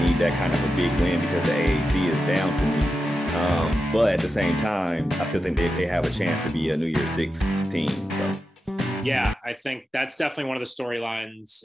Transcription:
0.07 0.28 D2 medium
0.07 0.52 D3 loud
0.07 0.32 F#3 medium
0.07 0.31 A3 loud
0.07 0.29 D4 loud
0.07 kick loud
0.07 closed hi-hat loud
0.30 1.06 C2 medium
0.30 0.53 F#3 medium
0.30 0.53 A3 medium
0.30 0.55 D4 medium
0.30 closed hi-hat medium
0.52 0.97 D3 medium
0.52 0.78 F#3 medium
0.52 0.77 A3 loud
0.52 0.75 D4 loud
0.52 snare loud
0.52 closed hi-hat loud
0.52 tambourine loud
0.76 0.99 F#3 medium
0.76 1.00 A3 medium
0.76 1.01 D4 medium
0.76 closed hi-hat medium
0.98 1.42 D3 medium
0.98 1.23 F#3 loud
0.98 1.21 A3 medium
0.98 1.20 D4 loud
0.98 kick medium
0.98 closed hi-hat loud
1.10 1.42 F#2 medium
1.21 1.44 F#3 medium
1.21 1.45 A3 medium
1.21 1.45 D4 medium
1.21 closed hi-hat medium
1.43 1.89 D3 medium
1.43 1.66 D3 loud
1.43 1.69 F#3 medium
1.43 1.68 A3 medium
1.43 1.66 D4 medium
1.43 snare loud
1.43 closed hi-hat loud
1.43 tambourine loud
1.66 1.89 C2 medium
1.66 1.89 F#3 medium
1.66 1.90 A3 medium
1.66 1.91 D4 medium
1.66 kick medium
1.66 closed hi-hat medium
1.89 2.01 D2 medium
1.89 2.34 D3 loud
1.89 2.14 F#3 loud
1.89 2.13 A3 loud
1.89 2.11 D4 loud
1.89 kick loud
1.89 closed hi-hat loud
2.12 2.89 D3 medium
2.12 2.35 F#3 medium
2.12 2.36 A3 medium
2.12 2.37 D4 medium
2.12 closed hi-hat medium
2.35 2.81 D3 medium
2.35 2.60 F#3 medium
2.35 2.60 A3 medium
2.35 2.57 D4 medium
2.35 snare loud
2.35 closed hi-hat loud
2.35 tambourine loud
2.58 2.81 F#3 medium
2.58 2.82 A3 medium
2.58 2.83 D4 medium
2.58 kick medium
2.58 closed hi-hat medium
2.81 3.26 D3 medium
2.81 3.07 F#3 loud
2.81 3.05 A3 loud
2.81 3.04 D4 loud
2.81 kick medium
2.81 closed hi-hat loud
2.93 3.14 D3 medium
3.04 3.27 F#3 medium
3.04 3.28 A3 medium
3.04 3.30 D4 medium
3.04 closed hi-hat medium
3.28 3.49 E2 medium
3.28 3.72 D3 medium
3.28 3.52 F#3 medium
3.28 3.50 A3 medium
3.28 3.49 D4 medium
3.28 snare medium
3.49 3.71 D2 medium
3.49 3.73 F#3 medium
3.49 3.73 A3 medium
3.49 3.72 D4 medium
3.49 mid tom medium
3.61 floor tom medium
3.72 4.61 D2 medium
3.72 3.92 D3 medium
3.72 3.92 A3 medium
3.72 3.93 D4 medium
3.72 kick loud
3.72 closed hi-hat medium
3.95 closed hi-hat medium
4.18 snare loud
4.18 closed hi-hat medium
4.18 tambourine loud
4.41 4.60 D3 medium
4.41 4.61 A3 medium
4.41 4.61 D4 medium
4.41 closed hi-hat medium
4.64 closed hi-hat medium
4.87 closed hi-hat medium
4.99 5.10 D3 medium
5.11 5.22 F#2 medium
5.11 5.30 D3 medium
5.11 5.30 A3 medium
5.11 5.30 D4 medium
5.11 snare medium
5.11 closed hi-hat medium
5.11 tambourine loud
5.34 5.45 F#2 medium
5.34 closed hi-hat medium
5.46 5.56 D#2 medium
5.57 5.89 E2 medium
5.57 5.76 E2 medium
5.57 5.76 B2 medium
5.57 5.76 E3 medium
5.57 kick medium
5.57 closed hi-hat medium
5.80 closed hi-hat medium
5.92 6.13 B1 medium
6.03 snare loud
6.03 closed hi-hat medium
6.03 tambourine loud
6.15 6.36 A2 medium
6.26 6.45 E2 medium
6.26 6.45 B2 medium
6.26 6.46 E3 medium
6.26 closed hi-hat medium
6.48 6.70 D2 medium
6.48 closed hi-hat medium
6.72 closed hi-hat medium
6.95 7.14 E2 medium
6.95 7.38 E2 medium
6.95 7.14 B2 medium
6.95 7.14 E3 medium
6.95 snare loud
6.95 closed hi-hat medium
6.95 tambourine medium
7.19 closed hi-hat medium
7.41 7.60 G2 medium
7.41 8.30 G2 medium
7.41 7.60 D3 medium
7.41 7.60 G3 loud
7.41 kick loud
7.41 closed hi-hat medium
7.64 closed hi-hat medium
7.87 snare medium
7.87 closed hi-hat medium
7.87 tambourine medium
8.10 8.29 G2 medium
8.10 8.29 D3 medium
8.10 8.30 G3 medium
8.10 closed hi-hat medium
8.33 closed hi-hat medium
8.56 closed hi-hat medium
8.68 8.78 G3 medium
8.79 8.98 G2 medium
8.79 8.90 B2 medium
8.79 8.98 D3 medium
8.79 8.99 G3 medium
8.79 snare loud
8.79 closed hi-hat medium
8.79 tambourine loud
9.02 9.13 B2 medium
9.02 closed hi-hat medium
9.14 9.25 G2 medium
9.25 9.33 A2 medium
9.25 9.33 E3 medium
9.25 9.33 A3 medium
9.25 kick loud
9.25 closed hi-hat medium

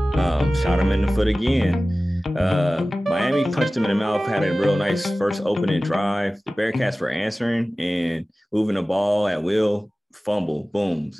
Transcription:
0.00 0.16 G#4 medium
0.14 0.27 C2 medium
0.14 0.31 D#3 medium
0.14 0.28 G4 medium
0.29 0.64 C2 medium
0.40 0.57 D3 medium
0.40 1.17 A#4 medium
0.67 1.09 C2 medium
0.67 0.76 F3 medium
0.81 0.98 G3 medium
1.08 1.32 A#1 medium
1.08 1.25 G3 medium
1.35 muted clean electric guitar stroke medium
1.47 1.60 D#2 medium
1.47 muted clean electric guitar stroke medium
1.60 2.19 F2 medium
1.60 1.69 D#3 medium
1.73 1.90 A#3 medium
2.26 2.42 D#3 medium
2.26 muted fingered electric bass stroke soft
2.40 2.51 G2 medium
2.51 2.68 D3 medium
2.79 2.88 F3 medium
2.92 3.09 G3 medium
3.06 3.19 D5 loud
3.19 3.36 G3 medium
3.19 3.26 D#5 medium
3.32 3.44 D5 medium
3.45 3.53 F3 medium
3.58 3.67 D#3 medium
3.58 3.67 C5 loud
3.77 3.99 A#4 medium
3.84 4.01 G3 medium
4.04 4.13 G#4 medium
4.14 4.43 G4 medium
4.37 4.54 D#3 medium
4.42 5.19 C5 medium
4.64 4.80 D3 medium
4.90 4.99 F3 medium
5.05 5.21 G3 medium
5.31 5.47 G3 medium
5.57 5.65 F3 medium
5.68 5.78 D#3 medium
5.82 5.91 D#3 medium
5.94 6.12 G3 medium
6.48 muted clean electric guitar stroke medium
6.74 6.91 C3 medium

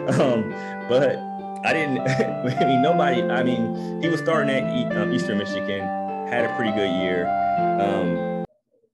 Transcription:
0.00 0.50 D3 medium
0.00 0.48 F4 medium
0.00 2.86 A4 medium
0.00 0.23 C5 medium
0.22 0.47 A3 medium
0.22 1.39 B4 medium
0.50 1.68 G3 medium
0.50 0.80 G4 medium
0.81 1.09 G4 soft
1.10 1.38 G4 medium
1.39 1.65 G4 medium
1.68 2.82 C3 medium
1.68 1.96 G3 medium
1.68 3.45 C4 medium
1.68 2.83 G4 medium
1.68 1.96 D5 medium
1.97 2.86 G3 medium
1.97 2.53 E5 medium
2.27 2.56 D3 medium
2.57 2.86 E3 medium
2.57 3.11 F5 loud
2.86 4.00 F3 medium
3.16 4.00 A3 medium
3.16 3.70 C5 medium
3.46 4.04 C4 medium
3.75 4.01 A4 medium
4.03 4.62 D3 medium
4.03 4.31 D5 loud
4.33 5.18 A3 medium
4.33 4.88 E5 medium
4.62 4.91 E3 medium
4.90 5.21 F3 medium
4.90 5.46 D5 medium
5.20 6.37 G3 medium
5.49 6.35 D4 medium
5.49 6.04 D5 medium
5.80 6.35 G4 medium
6.08 6.38 A4 medium
6.37 7.52 C3 medium
6.37 6.66 G3 medium
6.37 6.96 D4 medium
6.37 7.25 G4 medium
6.37 7.53 C5 medium
6.37 6.65 D5 medium
6.67 7.56 G3 medium
6.67 7.27 E5 loud
6.97 7.53 D4 medium
7.25 7.52 G4 medium
7.25 7.87 F5 loud
7.56 8.45 F3 medium
7.56 7.84 A3 medium
7.56 8.14 C4 medium
7.56 8.43 F4 medium
7.56 8.45 A4 medium
7.85 8.45 A3 medium
7.85 8.44 C5 medium
8.16 8.45 C4 medium

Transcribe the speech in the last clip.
um, but I didn't. I mean, nobody. I mean, he was starting at um, Eastern Michigan, had a pretty good year. Um,